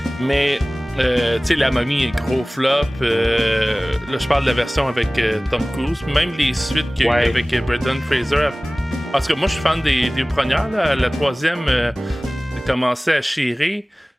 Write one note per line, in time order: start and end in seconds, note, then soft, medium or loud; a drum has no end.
0.00 0.15 D#2 medium
0.00 0.43 A#4 loud
0.05 0.22 F3 medium
0.05 0.22 A#3 medium
0.05 0.22 D4 medium
0.05 0.22 G4 medium
0.05 snare loud
0.05 closed hi-hat medium
0.20 0.46 F3 medium
0.20 0.46 A#3 medium
0.20 0.46 D4 medium
0.20 0.46 D#4 medium
0.20 0.46 G4 medium
0.33 muted clean electric guitar stroke soft
0.33 kick medium
0.33 open hi-hat medium
0.47 1.12 G4 medium
0.47 muted clean electric guitar stroke soft
0.60 0.84 D#2 loud
0.60 0.77 F3 medium
0.60 0.97 F3 medium
0.60 0.77 A#3 medium
0.60 0.97 A#3 medium
0.60 0.77 D4 medium
0.60 0.97 D4 medium
0.60 0.97 D#4 medium
0.60 0.78 G4 medium
0.60 0.97 G4 medium
0.60 kick loud
0.60 closed hi-hat medium
0.75 closed hi-hat soft
0.88 1.00 A#1 medium
0.88 muted clean electric guitar stroke soft
0.88 closed hi-hat medium
1.03 1.16 A#3 soft
1.03 1.16 D4 soft
1.03 1.16 G4 medium
1.03 kick medium
1.03 closed hi-hat soft
1.16 1.51 D#2 medium
1.16 1.43 F3 medium
1.16 1.43 A#3 medium
1.16 1.43 D4 medium
1.16 1.43 D#4 medium
1.16 1.45 F4 medium
1.16 1.43 G4 medium
1.16 snare loud
1.16 closed hi-hat medium
1.31 muted clean electric guitar stroke soft
1.31 snare soft
1.31 closed hi-hat soft
1.43 2.54 D#4 medium
1.43 kick medium
1.43 closed hi-hat medium
1.58 1.81 D2 medium
1.58 1.94 F3 medium
1.58 1.94 A#3 medium
1.58 1.94 D#4 medium
1.58 1.95 A#4 medium
1.58 1.94 D5 medium
1.58 muted clean electric guitar stroke soft
1.58 closed hi-hat soft
1.72 kick medium
1.72 closed hi-hat medium
1.87 muted clean electric guitar stroke soft
1.87 closed hi-hat soft
1.99 2.11 D#2 medium
1.99 2.13 F3 medium
1.99 2.13 A#3 medium
1.99 2.13 D4 medium
1.99 2.12 G4 medium
1.99 closed hi-hat medium
2.13 2.37 D#2 medium
2.13 2.49 F3 medium
2.13 2.49 A#3 medium
2.13 2.49 D#4 medium
2.13 2.49 F4 medium
2.13 2.49 D5 medium
2.13 muted clean electric guitar stroke soft
2.13 kick medium
2.13 closed hi-hat soft
2.27 2.44 F3 medium
2.27 2.44 A#3 medium
2.27 2.44 D4 medium
2.27 2.44 G4 medium
2.27 snare medium
2.27 closed hi-hat medium
2.54 muted clean electric guitar stroke soft
2.54 closed hi-hat medium
2.69 2.82 F3 medium
2.69 2.82 A#3 medium
2.69 2.83 D4 medium
2.69 2.83 D#4 medium
2.69 2.82 F4 medium
2.69 muted clean electric guitar stroke soft
2.69 closed hi-hat soft
2.81 3.05 C2 loud
2.81 2.99 D#3 medium
2.81 2.99 A#3 medium
2.81 2.99 D4 medium
2.81 2.99 G4 medium
2.81 kick loud
2.81 closed hi-hat medium
3.10 3.22 G2 medium
3.10 3.46 D#3 medium
3.10 3.46 A#3 medium
3.10 3.46 C4 medium
3.10 3.46 D4 medium
3.10 3.46 G4 medium
3.10 muted clean electric guitar stroke soft
3.10 closed hi-hat medium
3.24 3.37 A#3 soft
3.24 3.38 D4 soft
3.24 3.37 G4 medium
3.24 muted fingered electric bass stroke soft
3.24 kick medium
3.37 3.72 C2 medium
3.37 3.80 C5 medium
3.37 muted clean electric guitar stroke soft
3.37 snare loud
3.37 closed hi-hat medium
3.52 muted clean electric guitar stroke soft
3.52 snare soft
3.52 closed hi-hat soft
3.66 3.92 D#3 medium
3.66 3.93 A#3 medium
3.66 3.92 C4 medium
3.66 3.92 D4 medium
3.66 3.93 A#4 medium
3.66 open hi-hat medium
3.78 4.02 A#1 medium
3.78 4.20 A#4 medium
3.78 muted clean electric guitar stroke soft
3.78 snare soft
3.78 closed hi-hat soft
3.93 kick medium
3.93 closed hi-hat medium
4.07 4.42 D#3 medium
4.07 4.42 A#3 medium
4.07 4.42 C4 medium
4.07 4.42 D4 medium
4.07 4.42 G4 medium
4.07 muted clean electric guitar stroke soft
4.07 closed hi-hat soft
4.20 4.32 C2 medium
4.20 4.35 D#3 medium
4.20 4.35 A#3 medium
4.20 4.35 D4 medium
4.20 4.34 G4 medium
4.20 4.92 A#4 loud
4.20 closed hi-hat medium
4.35 4.58 C2 medium
4.35 muted clean electric guitar stroke soft
4.35 kick medium
4.35 closed hi-hat soft
4.47 4.66 D#3 medium
4.47 4.66 A#3 medium
4.47 4.66 D4 medium
4.47 4.66 G4 medium
4.47 snare loud
4.47 closed hi-hat medium
4.63 4.89 D#3 medium
4.63 4.89 A#3 medium
4.63 4.90 C4 medium
4.63 4.89 D4 medium
4.63 4.89 G4 medium
4.75 muted clean electric guitar stroke soft
4.75 kick medium
4.75 open hi-hat medium
4.91 5.60 G4 medium
4.91 muted clean electric guitar stroke soft
5.03 5.27 C2 medium
5.03 5.21 D#3 medium
5.03 5.39 D#3 medium
5.03 5.21 A#3 medium
5.03 5.40 A#3 medium
5.03 5.40 C4 medium
5.03 5.21 D4 medium
5.03 5.40 D4 medium
5.03 5.39 F4 medium
5.03 5.21 G4 medium
5.03 kick loud
5.03 closed hi-hat medium
5.18 closed hi-hat soft
5.31 5.43 G2 medium
5.31 muted clean electric guitar stroke soft
5.31 closed hi-hat medium
5.46 5.59 A#3 soft
5.46 5.59 D4 soft
5.46 5.59 G4 medium
5.46 muted fingered electric bass stroke soft
5.46 kick medium
5.46 closed hi-hat soft
5.58 5.93 C2 medium
5.58 5.85 D#3 medium
5.58 5.85 A#3 medium
5.58 5.85 C4 medium
5.58 5.85 D4 medium
5.58 5.86 F4 medium
5.58 5.87 A#4 medium
5.58 snare loud
5.58 closed hi-hat medium
5.74 muted clean electric guitar stroke soft
5.74 closed hi-hat soft
5.86 6.97 G4 medium
5.86 kick medium
5.86 closed hi-hat medium
6.00 6.24 A#1 medium
6.00 6.36 D#3 medium
6.00 6.37 A#3 medium
6.00 6.37 C4 medium
6.00 6.37 D4 medium
6.00 6.37 G4 medium
6.00 muted clean electric guitar stroke soft
6.00 closed hi-hat soft
6.15 kick medium
6.15 closed hi-hat medium
6.29 muted clean electric guitar stroke soft
6.29 closed hi-hat soft
6.42 6.67 A#1 medium
6.42 6.57 D#3 medium
6.42 6.56 A#3 medium
6.42 6.56 D4 medium
6.42 6.55 G4 medium
6.42 closed hi-hat medium
6.57 6.92 D#3 medium
6.57 6.92 A#3 medium
6.57 6.92 C4 medium
6.57 6.92 D4 medium
6.57 6.92 A#4 medium
6.57 muted clean electric guitar stroke soft
6.57 kick medium
6.57 closed hi-hat soft
6.69 6.94 C2 medium
6.69 6.87 D#3 medium
6.69 6.87 A#3 medium
6.69 6.87 D4 medium
6.69 6.87 G4 medium
6.69 snare medium
6.69 closed hi-hat medium
6.98 7.23 D2 medium
6.98 muted clean electric guitar stroke soft
6.98 kick medium
7.11 7.25 D#3 medium
7.11 7.25 A#3 medium
7.11 7.25 C4 medium
7.11 7.25 D4 medium
7.11 7.25 A#4 medium
7.11 muted clean electric guitar stroke soft
7.11 floor tom medium
7.25 7.48 D#2 medium
7.25 7.43 F3 medium
7.25 7.43 A#3 medium
7.25 7.43 D4 medium
7.25 7.43 G4 loud
7.25 kick loud
7.25 closed hi-hat medium
7.25 crash medium
7.52 7.65 A#1 medium
7.52 7.88 F3 medium
7.52 7.88 A#3 medium
7.52 7.88 D4 medium
7.52 7.88 D#4 medium
7.52 7.88 G4 medium
7.52 muted clean electric guitar stroke soft
7.52 closed hi-hat medium
7.67 7.81 A#3 soft
7.67 7.80 D4 soft
7.67 7.81 G4 soft
7.67 kick medium
7.80 8.15 D#2 medium
7.80 8.26 C5 medium
7.80 snare loud
7.80 closed hi-hat medium
7.95 muted clean electric guitar stroke soft
7.95 closed hi-hat soft
8.08 8.35 F3 medium
8.08 8.35 A#3 medium
8.08 8.35 D4 medium
8.08 8.35 D#4 medium
8.08 8.35 A#4 medium
8.08 open hi-hat medium
8.22 8.45 D2 medium
8.22 8.64 A#4 medium
8.22 muted clean electric guitar stroke soft
8.22 snare soft
8.22 closed hi-hat soft
8.36 kick medium
8.36 closed hi-hat medium
8.49 8.84 F3 medium
8.49 8.85 A#3 medium
8.49 8.85 D4 medium
8.49 8.85 D#4 medium
8.49 8.85 F4 medium
8.49 muted clean electric guitar stroke soft
8.49 snare soft
8.49 closed hi-hat soft
8.63 8.75 D#2 medium
8.63 8.78 F3 medium
8.63 8.77 A#3 medium
8.63 8.77 D4 medium
8.63 8.77 G4 medium
8.63 9.34 A#4 loud
8.63 closed hi-hat medium
8.78 9.01 D#2 medium
8.78 muted clean electric guitar stroke soft
8.78 kick medium
8.78 closed hi-hat soft
8.91 9.08 F3 medium
8.91 9.08 A#3 medium
8.91 9.09 D4 medium
8.91 9.09 G4 medium
8.91 snare loud
8.91 closed hi-hat medium
9.04 9.31 F3 medium
9.04 9.31 A#3 medium
9.04 9.32 D4 medium
9.04 9.32 D#4 medium
9.04 9.32 G4 medium
9.19 muted clean electric guitar stroke soft
9.19 kick medium
9.19 open hi-hat medium
9.32 10.01 G4 medium
9.32 muted clean electric guitar stroke soft
9.46 9.70 D#2 medium
9.46 9.82 F3 medium
9.46 9.63 F3 medium
9.46 9.64 A#3 medium
9.46 9.82 A#3 medium
9.46 9.82 D4 medium
9.46 9.64 D4 medium
9.46 9.83 D#4 medium
9.46 9.82 G4 medium
9.46 9.64 G4 medium
9.46 kick loud
9.46 closed hi-hat medium
9.62 closed hi-hat soft
9.73 9.86 A#1 medium
9.73 muted clean electric guitar stroke soft
9.73 closed hi-hat medium
9.88 10.00 A#3 soft
9.88 10.01 D4 soft
9.88 10.01 G4 soft
9.88 muted fingered electric bass stroke soft
9.88 kick medium
9.88 snare soft
9.88 closed hi-hat soft
10.00 10.37 D#2 medium
10.00 10.28 F3 medium
10.00 10.28 A#3 medium
10.00 10.28 D4 medium
10.00 10.28 D#4 medium
10.00 10.32 F4 medium
10.00 10.27 G4 medium
10.00 muted clean electric guitar stroke soft
10.00 closed hi-hat medium
10.04 snare loud
10.15 muted clean electric guitar stroke soft
10.15 closed hi-hat soft
10.30 11.41 D#4 medium
10.30 kick medium
10.30 closed hi-hat medium
10.43 10.67 D2 medium
10.43 10.78 F3 medium
10.43 10.78 A#3 medium
10.43 10.78 D#4 medium
10.43 10.79 G4 medium
10.43 10.78 D5 medium
10.43 muted clean electric guitar stroke soft
10.43 closed hi-hat soft
10.57 kick medium
10.57 closed hi-hat medium
10.71 muted clean electric guitar stroke soft
10.71 closed hi-hat soft
10.85 10.97 D#2 medium
10.85 10.99 F3 medium
10.85 10.99 A#3 medium
10.85 10.99 D4 medium
10.85 10.98 G4 medium
10.85 snare soft
10.85 closed hi-hat medium
10.99 11.22 D#2 medium
10.99 11.35 F3 medium
10.99 11.34 A#3 medium
10.99 11.35 D#4 medium
10.99 11.35 G4 medium
10.99 11.34 D5 medium
10.99 muted clean electric guitar stroke soft
10.99 kick medium
10.99 closed hi-hat soft
11.12 11.29 F3 medium
11.12 11.30 A#3 medium
11.12 11.30 D4 medium
11.12 11.30 G4 medium
11.12 snare loud
11.12 closed hi-hat medium
11.41 muted clean electric guitar stroke soft
11.41 closed hi-hat medium
11.55 11.68 F3 medium
11.55 11.68 A#3 medium
11.55 11.68 D4 medium
11.55 11.68 D#4 medium
11.55 11.68 A#4 medium
11.55 muted clean electric guitar stroke soft
11.55 closed hi-hat soft
11.68 11.91 C2 medium
11.68 11.85 D#3 medium
11.68 11.85 A#3 medium
11.68 11.85 D4 medium
11.68 11.86 G4 medium
11.68 kick loud
11.68 closed hi-hat medium
11.96 12.08 G2 medium
11.96 12.31 D#3 medium
11.96 12.31 A#3 medium
11.96 12.31 C4 medium
11.96 12.31 D4 medium
11.96 12.31 G4 loud
11.96 muted clean electric guitar stroke soft
11.96 closed hi-hat medium
12.10 12.22 A#3 soft
12.10 12.22 D4 medium
12.10 12.23 G4 medium
12.10 muted fingered electric bass stroke soft
12.10 kick medium
12.10 snare soft
12.23 12.58 C2 medium
12.23 12.64 C5 medium
12.23 muted clean electric guitar stroke soft
12.23 snare loud
12.23 closed hi-hat medium
12.38 muted clean electric guitar stroke soft
12.38 snare soft
12.38 closed hi-hat soft
12.51 12.74 D#3 medium
12.51 12.74 A#3 medium
12.51 12.74 C4 medium
12.51 12.74 D4 medium
12.51 12.74 G4 medium
12.51 open hi-hat medium
12.65 12.74 A#1 medium
12.65 12.74 A#4 medium
12.65 muted clean electric guitar stroke soft
12.65 closed hi-hat soft